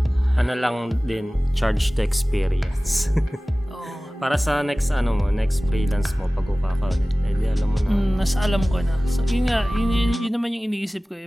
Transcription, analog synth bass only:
\new Staff \with { instrumentName = "Analog synth bass" } { \clef bass \time 4/4 \key f \dorian \tempo 4 = 70 c,8 r4 f,,4.~ f,,16 ees,,16 aes,,16 r16 | r4. f,,4 f,,4 f,,8~ | f,,4. f,,4.~ f,,16 ees,,16 aes,,16 r16 | }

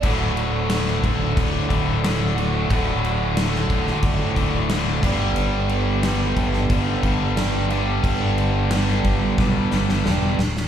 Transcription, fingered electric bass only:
\new Staff \with { instrumentName = "Fingered electric bass" } { \clef bass \time 4/4 \key d \major \tempo 4 = 90 d,,4. d,,8 d,,16 r16 d,,4. | d,,4. d,,16 r16 fis,,16 r16 d,,4 g,,8 | g,,4. g,,8 g,,16 r16 g,,4. | g,,4. g,,16 r16 b,,16 r16 g,,8 e,,8 d,,8 | }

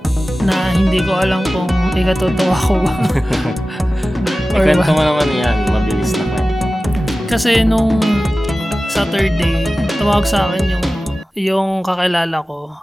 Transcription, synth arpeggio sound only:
\new Staff \with { instrumentName = "Synth arpeggio sound" } { \clef bass \time 4/4 \key b \major \tempo 4 = 128 dis16 dis16 b16 dis16 dis16 r16 b16 dis'16 dis16 dis16 b16 r16 dis16 dis16 r8 | dis16 dis16 b16 dis16 dis16 r16 b16 dis'16 dis16 dis16 b16 r16 dis16 dis16 r8 | fis16 fis16 gis16 fis16 fis16 r16 gis16 fis'16 fis16 fis16 gis16 r16 fis16 fis16 r8 | fis16 fis16 gis16 fis16 fis16 r16 gis16 fis'16 fis16 fis16 gis16 r16 fis16 fis16 r8 |
e16 e16 gis16 e16 e16 r16 gis16 e'16 e16 e16 gis16 r16 e16 e16 r8 | e16 e16 gis16 e16 e16 r16 gis16 e'16 e16 e16 gis16 r16 e16 e16 r8 | }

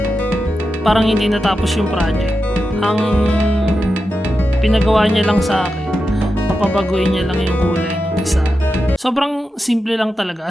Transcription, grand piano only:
\new Staff \with { instrumentName = "Grand piano" } { \time 4/4 \key gis \minor \tempo 4 = 214 << { r1 | r2 \tuplet 3/2 { r8. ais''16 fis''8 } r8 cis''8 | r1 | r1 |
r1 | r1 | r1 | r1 | } \\ { <b dis' fis' ais'>8. r16 <b dis' fis' ais'>8. r16 <b dis' fis' ais'>8 r16 <b dis' fis' ais'>8. r16 <b dis' fis' ais'>16~ | <b dis' fis' ais'>16 r16 <b dis' fis' ais'>8. r16 <b dis' fis' ais'>8 r16 <b dis' fis' ais'>8. r16 <b dis' fis' ais'>8 r16 | r8. <b dis' fis' ais'>16 r16 <b dis' fis' ais'>8. r8 <b dis' fis' ais'>16 r16 <b dis' fis' gis'>4 | r8. <b dis' e' gis'>16 r16 <b dis' e' gis'>8. r8 <ais cis' e' gis'>16 r16 <ais cis' e' gis'>4 |
r8. <ais cis' dis' gis'>16 r16 <ais cis' dis' gis'>8. r8 <ais cis' dis' gis'>16 r16 <ais cis' dis' gis'>4 | r8. <a cis' dis' fis'>16 r16 <a cis' dis' fis'>8. r8 <a bis dis' fis'>16 r16 <a bis dis' fis'>4 | r8. <b dis' e' fis'>16 r16 <b dis' e' fis'>8. r8 <b dis' e' fis'>16 r16 <b dis' e' fis'>4 | r8. <ais dis' e' gis'>16 r16 <ais dis' e' gis'>8. r8 <ais dis' e' gis'>16 r16 <ais dis' e' gis'>4 | } >> }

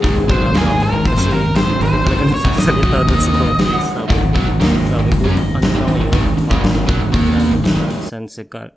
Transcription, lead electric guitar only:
\new Staff \with { instrumentName = "Lead electric guitar" } { \time 4/4 \key aes \mixolydian \tempo 4 = 118 r8 c''8 aes'8 bes'8 c''8 bes'8 c''8 c''8~ | c''8 des''8 ees''2~ ees''8 r8 | r1 | r1 | }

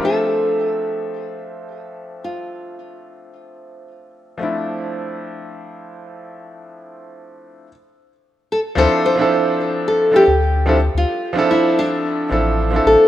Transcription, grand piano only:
\new Staff \with { instrumentName = "Grand piano" } { \time 4/4 \key d \minor \tempo 4 = 110 <f a c' d' e''>1~ | <f a c' d' e''>1 | <f a c' d' e'>1~ | <f a c' d' e'>2 r2 |
<f c' d' e' a'>8. <f c' d' e' a'>4.~ <f c' d' e' a'>16 <f c' d' e' a'>16 r8. <f c' d' e' a'>16 r16 | r8. <f c' d' e' a'>4.~ <f c' d' e' a'>16 <f c' d' e' a'>8. <f c' d' e' a'>8. | }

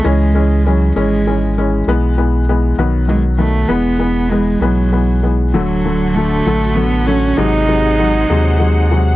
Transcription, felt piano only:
\new Staff \with { instrumentName = "Felt piano" } { \clef bass \time 6/8 \key e \major \tempo 4. = 66 <e gis cis'>8 <e gis cis'>8 <e gis cis'>8 <e gis cis'>8 <e gis cis'>8 <e gis cis'>8 | <e gis b>8 <e gis b>8 <e gis b>8 <dis fis b>8 <dis fis b>8 <dis fis b>8 | <e gis b>8 <e gis b>8 <e gis b>8 <e gis b>8 <e gis b>8 <e gis b>8 | <d fis a>8 <d fis a>8 <d fis a>8 <d fis a>8 <d fis a>8 <d fis a>8 |
<bis, fis gis>8 <bis, fis gis>8 <bis, fis gis>8 <bis, fis gis>8 <bis, fis gis>8 <bis, fis gis>8 | }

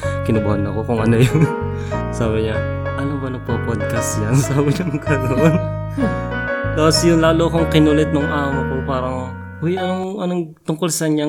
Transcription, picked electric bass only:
\new Staff \with { instrumentName = "Picked electric bass" } { \clef bass \time 4/4 \key fis \mixolydian \tempo 4 = 95 fis,,8. fis,,8. gis,,8. r16 fis,,8 ais,,8 e,,8 | fis,,8. gis,,8. fis,,4 gis,,4. | gis,,8. gis,,8. ais,,8. r16 gis,,8 b,,8 cis,8 | dis,8. e,8. dis,4 fis,4. | }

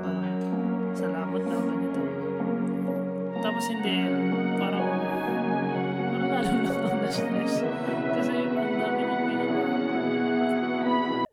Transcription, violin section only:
\new Staff \with { instrumentName = "Violin section" } { \time 4/4 \key fis \mixolydian \tempo 4 = 64 r2. r8 ais''8 | fis''4 gis''4 fis''4. dis''8 | e''4 fis''8 fis''2 b''8 | }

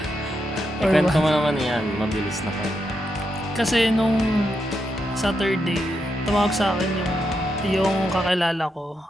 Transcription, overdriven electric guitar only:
\new Staff \with { instrumentName = "Overdriven electric guitar" } { \clef bass \time 4/4 \key d \mixolydian \tempo 4 = 115 <d, a, d a fis'>4. <d, a, d a fis'>4. <d, a, d a fis'>4 | <g, d g b d' g'>4. <g, d g b d' g'>4. <g, d g b d' g'>4 | <c g c' e' g' c''>4. <c g c' e' g' c''>4. <c g c' e' g' c''>4 | <d, a, d>4 <d, a, d>8 <d, a, d>8 <d, a, d>4 <d, a, d>8 <d, a, d>8 | }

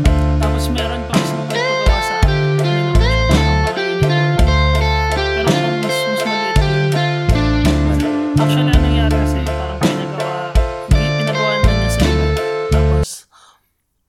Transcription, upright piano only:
\new Staff \with { instrumentName = "Upright piano" } { \time 12/8 \key d \minor \tempo 4. = 55 <f' a' c'' e''>8 <f' a' c'' e''>8 <f' a' c'' e''>8 <f' a' c'' e''>8 <f' a' c'' e''>8 <f' a' c'' e''>8 <f' a' c'' e''>8 <f' a' c'' e''>8 <f' a' c'' e''>8 <f' a' c'' e''>8 <f' a' c'' e''>8 <f' a' c'' e''>8 | <f' a' c'' e''>8 <f' a' c'' e''>8 <f' a' c'' e''>8 <f' a' c'' e''>8 <f' a' c'' e''>8 <f' a' c'' e''>8 <f' a' c'' e''>8 <f' a' c'' e''>8 <f' a' c'' e''>8 <f' a' c'' e''>8 <f' a' c'' e''>8 <f' a' c'' e''>8 | <f' a' c'' e''>8 <f' a' c'' e''>8 <f' a' c'' e''>8 <f' a' c'' e''>8 <f' a' c'' e''>8 <f' a' c'' e''>8 <f' a' c'' e''>8 <f' a' c'' e''>8 <f' a' c'' e''>8 <f' a' c'' e''>8 <f' a' c'' e''>8 <f' a' c'' e''>8 | }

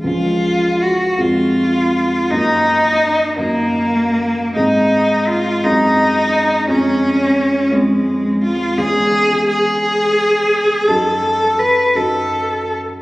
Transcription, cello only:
\new Staff \with { instrumentName = "Cello" } { \time 6/8 \key des \major \tempo 4. = 56 f'4 ges'8 f'4. | ees'4. bes4. | ees'4 f'8 ees'4. | des'4. aes4 f'8 |
\key cis \minor gis'4 gis'2 | a'4 b'8 a'4 r8 | }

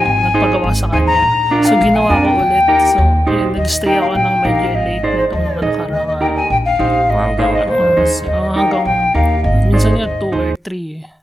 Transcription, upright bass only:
\new Staff \with { instrumentName = "Upright bass" } { \clef bass \time 4/4 \key ees \major \tempo 4 = 204 aes,,2 aes,,4 ees,4 | bes,,2 bes,,4 f,4 | ees,2 ees,4 bes,,4 | ees,2 bes,,4 bes,,4 |
aes,,2 ees,4 bes,,4 | ees,2 bes,,4 bes,,4 | aes,,2 ees,4 ees,4 | ees,2 bes,,4 ees,4 |
aes,,2 ees,4 ees,4 | }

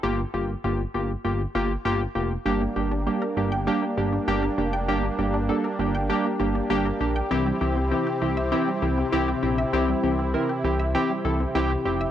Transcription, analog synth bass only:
\new Staff \with { instrumentName = "Analog synth bass" } { \clef bass \time 4/4 \key g \dorian \tempo 4 = 99 g,,8 g,,8 g,,8 g,,8 g,,8 g,,8 g,,8 f,,8 | g,,8 g,,8. r16 g,,8. r16 g,,8 g,,8 f,,8 | g,,8 g,,8. r16 g,,8. r16 g,,8 g,,8 bes,,8 | c,8 c,8. r16 c,8. r16 c,8 c,8 bes,,8 |
c,8 c,8. r16 c,8. r16 c,8 c,8 f,,8 | }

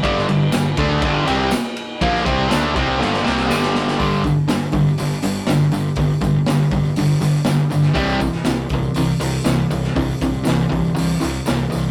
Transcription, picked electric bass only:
\new Staff \with { instrumentName = "Picked electric bass" } { \clef bass \time 4/4 \key c \major \tempo 4 = 121 g,,8 g,,8 g,,8 d,8 g,,8 c,8 r4 | bes,,8 c,8 d,8 c,8 g,,8 c,8 g,,4 | g,,4 g,,8 g,,8 g,,8 g,,8 g,,8 g,,8 | g,,8 g,,8 g,,8 g,,8 g,,8 g,,8 g,,8 g,,8 |
c,4 c,8 c,8 c,8 c,8 c,8 c,8 | c,8 c,8 c,8 c,8 c,8 c,8 c,8 c,8 | }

